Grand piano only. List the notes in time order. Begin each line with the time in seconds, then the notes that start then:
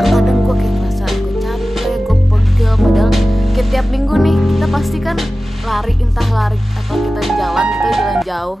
0.00 G3 A#3
0.06 D4 F4
0.12 E5
1.10 G4
1.35 A4
1.60 A#4
1.85 C5
2.79 G#3 A#3 C#4
2.84 E4
4.12 G#3 C4
4.16 D#4 G4
6.91 D4 F4 G#4
7.30 G#5
7.57 A#5
7.80 G#5
7.98 G5
8.15 F5